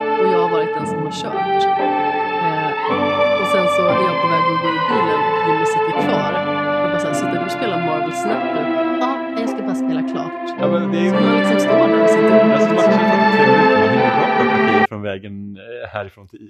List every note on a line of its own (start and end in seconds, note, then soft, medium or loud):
0.00 0.58 A3 soft
0.00 0.58 D4 medium
0.00 0.81 A4 medium
0.00 0.82 A5 medium
0.81 1.61 F#1 medium
0.81 1.61 F#2 medium
1.30 1.76 G4 medium
1.30 1.77 G5 medium
1.80 2.64 C4 medium
1.80 2.64 D4 medium
1.80 2.88 A4 medium
1.80 2.90 A5 medium
2.89 3.71 G1 medium
2.89 3.71 G2 medium
2.89 3.67 B3 medium
2.89 3.66 D4 medium
2.89 3.90 D5 medium
2.89 3.90 D6 loud
3.89 4.72 A1 medium
3.89 4.71 A2 medium
3.89 4.66 C4 medium
3.89 4.66 G4 medium
3.89 4.64 C5 medium
3.89 4.64 C6 loud
4.64 4.91 B4 medium
4.64 4.90 B5 medium
4.90 5.78 A1 medium
4.90 5.77 A2 medium
4.90 5.72 C4 medium
4.90 5.72 F#4 medium
4.90 5.96 A4 medium
4.90 5.98 A5 loud
5.97 6.91 G1 medium
5.97 6.91 G2 medium
5.97 6.85 B3 medium
5.97 7.12 D4 medium
5.97 6.84 F4 medium
5.97 7.13 D5 medium
7.12 8.09 C2 medium
7.12 8.09 C3 medium
7.12 8.28 F4 medium
7.12 8.28 F5 medium
8.30 8.86 B3 medium
8.30 9.20 C4 medium
8.30 9.46 E4 medium
8.30 9.20 G4 medium
8.30 9.46 E5 medium
8.90 10.03 C4 medium
9.47 10.33 C4 medium
9.47 10.33 G4 medium
10.04 10.59 F4 medium
10.58 10.66 C2 medium
10.58 11.63 G3 medium
10.58 10.66 C5 medium
11.12 11.20 C2 medium
11.12 11.63 D4 loud
11.12 11.20 C5 medium
11.12 11.64 D5 medium
11.68 11.76 C2 medium
11.68 12.87 A3 loud
11.68 12.87 E4 loud
11.68 11.76 C5 medium
11.68 12.87 E5 medium
12.27 12.35 C2 medium
12.27 12.35 C5 medium
12.87 12.95 C2 medium
12.87 13.43 G3 medium
12.87 13.96 A4 loud
12.87 12.96 C5 medium
12.87 13.96 A5 loud
13.43 13.51 C2 medium
13.43 13.96 C4 medium
13.43 13.51 C5 medium
13.96 14.04 D2 medium
13.96 14.46 B3 medium
13.96 14.86 G4 loud
13.96 14.05 B4 medium
13.96 14.86 G5 loud
14.47 14.55 D2 medium
14.47 14.86 A3 medium
14.47 14.56 B4 medium